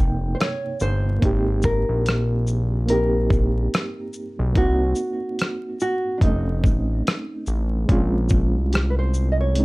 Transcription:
Already playing: analog synth bass F1, reed electric piano C3 A#3 D#4 G5, nylon-string guitar G#4
0.35 nylon-string guitar C5
0.40 nylon-string guitar C#5, cross-stick, closed hi-hat
0.80 analog synth bass G1, nylon-string guitar C5, shaker
1.19 analog synth bass G#1, reed electric piano A#3 C4, kick, closed hi-hat
1.23 reed electric piano D#4 G4
1.63 nylon-string guitar A#4, kick, shaker
1.89 analog synth bass A#1
2.06 cross-stick, closed hi-hat
2.47 shaker
2.86 reed electric piano A#3 C4, nylon-string guitar A#4, closed hi-hat
2.90 reed electric piano D#4 G4
3.30 kick, shaker
3.74 cross-stick, closed hi-hat
4.13 shaker
4.39 analog synth bass B1
4.53 analog synth bass C2, reed electric piano A#3 C4, kick, closed hi-hat
4.57 reed electric piano D#4 F#4, nylon-string guitar F#4
4.96 shaker
5.39 cross-stick, closed hi-hat
5.80 nylon-string guitar F#4, shaker
6.18 analog synth bass F1, reed electric piano G3 C4, nylon-string guitar D4, kick
6.22 reed electric piano A3 C#4 D#4, nylon-string guitar D#4, closed hi-hat
6.64 analog synth bass A1, kick, shaker
7.07 cross-stick, closed hi-hat
7.47 analog synth bass A1, shaker
7.86 analog synth bass A#1, reed electric piano G#3 C4, kick, closed hi-hat
7.90 reed electric piano C#4 F4
8.29 kick, shaker
8.56 analog synth bass C2
8.73 nylon-string guitar G4, cross-stick, closed hi-hat
8.90 nylon-string guitar B4
8.99 nylon-string guitar C5
9.14 shaker
9.32 nylon-string guitar D#5
9.40 nylon-string guitar C#5
9.53 reed electric piano G#3 C4, closed hi-hat
9.57 reed electric piano C#4 D#4

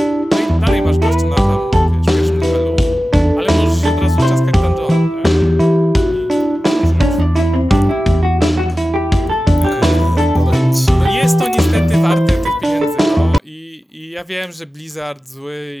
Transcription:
Already playing: tine electric piano D4, vibraphone E4
0.31 tine electric piano E4, snare, closed hi-hat
0.50 picked electric bass E2
0.66 tine electric piano D4, hollow-body jazz guitar G4, kick, closed hi-hat
0.85 picked electric bass E2
1.02 tine electric piano E4, hollow-body jazz guitar B4, closed hi-hat
1.37 picked electric bass G2, tine electric piano G4, kick, closed hi-hat
1.73 picked electric bass E2, hollow-body jazz guitar A4, kick, closed hi-hat
2.08 vibraphone G4, snare, closed hi-hat
2.42 tine electric piano E4, vibraphone B4, snare, closed hi-hat
2.78 kick, closed hi-hat
3.13 picked electric bass E2, tine electric piano D4, vibraphone A4, kick, snare, closed hi-hat
3.48 picked electric bass E2, tine electric piano E4, snare, closed hi-hat
3.83 tine electric piano D4, hollow-body jazz guitar A4, closed hi-hat
4.02 picked electric bass E2
4.18 picked electric bass C3, tine electric piano E4, snare, closed hi-hat
4.22 hollow-body jazz guitar C5
4.54 picked electric bass E2, tine electric piano G4, kick, closed hi-hat
4.89 picked electric bass E3, hollow-body jazz guitar E4, closed hi-hat
5.24 picked electric bass E2, vibraphone G4, snare, closed hi-hat
5.42 picked electric bass E2
5.59 picked electric bass E3, tine electric piano E4, closed hi-hat
5.95 vibraphone F#4, kick, snare, closed hi-hat
6.30 tine electric piano D4, vibraphone E4, closed hi-hat
6.64 tine electric piano E4, snare, closed hi-hat
6.83 picked electric bass E2
7.00 hollow-body jazz guitar C#4, tine electric piano D4, kick, closed hi-hat
7.18 picked electric bass E2, hollow-body jazz guitar D4
7.36 tine electric piano E4, hollow-body jazz guitar E4, closed hi-hat
7.54 hollow-body jazz guitar C4
7.70 picked electric bass G2, hollow-body jazz guitar D4, tine electric piano G4, kick, closed hi-hat
7.89 hollow-body jazz guitar E4
8.06 picked electric bass E2, kick, closed hi-hat
8.23 hollow-body jazz guitar F#4
8.41 hollow-body jazz guitar E4, snare, closed hi-hat
8.57 hollow-body jazz guitar F#4
8.77 tine electric piano E4, closed hi-hat
8.94 hollow-body jazz guitar G4
9.12 kick, closed hi-hat
9.30 hollow-body jazz guitar A4
9.47 picked electric bass E2, tine electric piano D4, kick, closed hi-hat
9.64 hollow-body jazz guitar G4
9.82 picked electric bass E2, tine electric piano E4, hollow-body jazz guitar B4, snare, closed hi-hat
10.17 tine electric piano D4, hollow-body jazz guitar A4, closed hi-hat
10.35 picked electric bass E2, hollow-body jazz guitar G4
10.52 picked electric bass C3, tine electric piano E4, hollow-body jazz guitar A4, snare, closed hi-hat
10.88 picked electric bass E2, tine electric piano G4, kick, closed hi-hat
11.05 hollow-body jazz guitar G4
11.23 picked electric bass E3, closed hi-hat
11.40 hollow-body jazz guitar F#4
11.58 picked electric bass E2, hollow-body jazz guitar E4, snare, closed hi-hat
11.75 picked electric bass E2, hollow-body jazz guitar D5
11.93 picked electric bass E3, tine electric piano E4, closed hi-hat
12.10 hollow-body jazz guitar C5
12.28 kick, closed hi-hat
12.45 hollow-body jazz guitar B4
12.63 tine electric piano D4, closed hi-hat
12.81 hollow-body jazz guitar A4
12.99 tine electric piano E4, snare, closed hi-hat
13.17 picked electric bass E2
13.34 tine electric piano D4, hollow-body jazz guitar B4, kick, closed hi-hat

